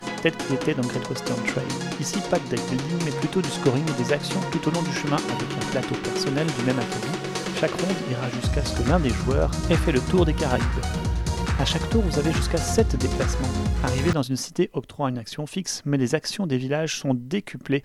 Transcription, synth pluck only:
0.07 0.13 G#3 medium
0.18 0.24 F3 medium
0.28 0.34 G#3 medium
0.39 0.45 B3 medium
0.50 0.56 G#3 loud
0.61 0.65 F3 medium
0.72 0.81 G#3 loud
0.83 0.89 B3 medium
0.94 0.97 G#3 loud
1.05 1.11 F3 medium
1.15 1.21 G#3 medium
1.26 1.32 B3 medium
1.37 1.43 G#3 loud
1.48 1.54 C#3 loud
1.59 1.68 F3 loud
1.70 1.76 A#3 medium
1.81 1.87 F3 medium
1.92 1.98 C#3 medium
2.03 2.08 F3 medium
2.13 2.19 A#3 medium
2.24 2.30 F3 loud
2.35 2.39 C#3 medium
2.46 2.55 F3 loud
2.57 2.63 A#3 medium
2.68 2.71 F3 loud
2.79 2.85 C#3 medium
2.89 2.95 F3 medium
3.00 3.04 F3 loud
3.11 3.17 F3 loud
3.22 3.28 C#3 loud
3.33 3.42 F3 loud
3.44 3.50 A#3 medium
3.55 3.61 F3 medium
3.66 3.71 C#3 medium
3.76 3.82 F3 medium
3.87 3.93 A#3 medium
3.98 4.04 F3 loud
4.20 4.29 F3 loud
4.31 4.37 A#3 medium
4.42 4.45 F3 loud
4.52 4.58 C#3 medium
4.63 4.69 F3 medium
4.74 4.78 F3 loud
4.85 4.91 F3 medium
4.96 5.02 C#3 loud
5.07 5.16 F#3 loud
5.18 5.24 G#3 medium
5.29 5.34 F#3 medium
5.39 5.45 C#3 medium
5.50 5.56 F#3 medium
5.61 5.67 G#3 medium
5.72 5.78 F#3 loud
5.83 5.87 C#3 medium
5.94 6.03 F#3 loud
6.05 6.11 G#3 medium
6.16 6.19 F#3 loud
6.26 6.32 C#3 medium
6.37 6.43 F#3 medium
6.48 6.52 F#3 medium
6.59 6.65 F#3 loud
6.70 6.76 C#3 loud
6.81 6.90 F#3 loud
6.92 6.98 G#3 medium
7.03 7.08 F#3 medium
7.13 7.19 C#3 medium
7.24 7.30 F#3 medium
7.35 7.41 G#3 medium
7.46 7.52 F#3 loud
7.57 7.60 C#3 medium
7.68 7.77 F#3 loud
7.79 7.84 G#3 loud
7.90 7.95 C#4 loud
8.44 8.50 D#3 loud
8.55 8.64 F3 loud
8.66 8.71 F#3 medium
8.76 8.82 F3 medium
8.87 8.93 D#3 medium
8.98 9.04 F3 medium
9.09 9.15 F#3 medium
9.20 9.26 F3 loud
9.31 9.34 D#3 medium
9.42 9.51 F3 loud
9.53 9.58 F#3 medium
9.63 9.67 F3 loud
9.74 9.80 D#3 medium
9.85 9.91 F3 medium
9.96 10.00 F3 loud
10.07 10.13 F3 loud
10.18 10.24 D#3 loud
10.29 10.37 F3 loud
10.39 10.45 F#3 medium
10.50 10.56 F3 medium
10.61 10.67 D#3 medium
10.72 10.78 F3 medium
10.83 10.89 F#3 medium
10.94 11.00 F3 loud
11.05 11.08 D#3 medium
11.16 11.24 F3 loud
11.26 11.32 F#3 medium
11.37 11.41 F3 loud
11.48 11.54 D#3 medium
11.59 11.65 F3 medium
11.70 11.73 F3 loud
11.81 11.87 F3 loud
11.92 11.98 F3 loud
12.03 12.11 G#3 loud
12.13 12.19 B3 medium
12.24 12.30 G#3 medium
12.35 12.41 F3 medium
12.46 12.52 G#3 medium
12.57 12.63 B3 medium
12.68 12.74 G#3 loud
12.79 12.82 F3 medium
12.89 12.98 G#3 loud
13.00 13.06 B3 medium
13.11 13.15 G#3 loud
13.22 13.28 F3 medium
13.33 13.39 G#3 medium
13.44 13.47 G#3 loud
13.55 13.61 G#3 loud
13.66 13.71 F3 loud
13.76 13.85 G#3 loud
13.87 13.93 B3 medium
13.98 14.04 G#3 medium
14.09 14.13 F3 medium

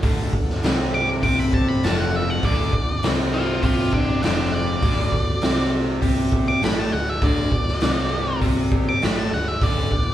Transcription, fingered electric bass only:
0.04 0.32 D1 medium
0.33 0.61 D1 medium
0.63 1.19 C2 medium
1.23 1.79 C2 medium
1.83 2.39 F1 loud
2.43 2.71 D1 medium
2.73 3.01 D1 medium
3.03 3.59 C2 medium
3.63 4.19 C2 medium
4.23 4.79 F1 medium
4.83 5.11 D1 medium
5.12 5.40 D1 medium
5.42 5.98 C2 medium
6.02 6.58 C2 medium
6.62 6.90 A1 medium
6.92 7.20 D1 medium
7.23 7.50 D1 medium
7.52 7.80 D1 medium
7.82 8.38 C2 medium
8.42 8.97 C2 medium
9.01 9.29 A1 medium
9.32 9.59 D1 medium
9.62 9.89 D1 medium
9.91 10.14 D1 medium

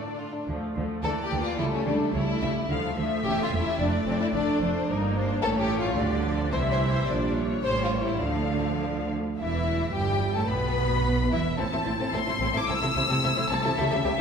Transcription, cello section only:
0.00 0.36 A2 soft
0.48 0.56 D3 soft
0.75 0.83 D3 soft
1.03 1.11 D3 soft
1.31 1.39 D3 soft
1.58 1.66 C#3 soft
1.86 1.94 C#3 medium
2.14 2.22 C#3 medium
2.41 2.49 C#3 soft
2.69 2.77 D3 medium
2.96 3.04 D3 soft
3.24 3.32 E2 medium
3.51 3.59 E2 medium
3.78 3.86 F2 medium
4.06 4.14 F2 soft
4.33 4.41 F2 medium
4.60 4.68 F2 soft
4.88 5.38 G2 medium
5.43 5.96 A2 medium
5.97 6.52 D3 medium
6.52 7.07 C3 medium
7.08 7.60 A#2 soft
7.64 8.20 A2 soft
8.22 9.15 D3 soft
9.37 9.90 E2 medium
9.94 10.35 G2 medium
10.36 10.49 A2 soft
10.49 11.31 B2 medium
11.31 11.58 E2 medium
11.58 11.64 A2 soft
11.72 11.78 A2 soft
11.86 11.92 A2 soft
11.99 12.05 A2 medium
12.13 12.19 A2 soft
12.28 12.33 A2 soft
12.41 12.46 A2 medium
12.54 12.60 A2 soft
12.68 12.73 C3 medium
12.82 12.87 C3 soft
12.95 13.01 C3 soft
13.10 13.15 C3 medium
13.23 13.29 C3 soft
13.37 13.42 C3 soft
13.51 13.56 C3 medium
13.65 13.70 C3 soft
13.78 13.83 C#3 medium
13.92 13.97 C#3 medium
14.05 14.11 C#3 medium

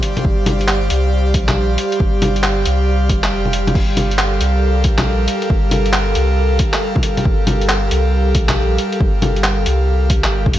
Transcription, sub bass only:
0.25 0.89 G1 loud
0.91 1.36 C2 medium
1.34 1.77 A#1 medium
2.00 2.65 G1 loud
2.66 3.11 C2 medium
3.09 3.74 F1 medium
3.75 4.40 G1 loud
4.41 4.86 C2 medium
4.85 5.27 A#1 medium
5.50 6.15 G1 loud
6.16 6.59 C2 medium
7.25 7.90 G1 loud
7.91 8.36 C2 medium
8.35 8.78 A#1 medium
9.01 9.65 G1 loud
9.66 10.26 C2 medium
10.24 10.53 G1 medium
10.54 10.58 G2 loud

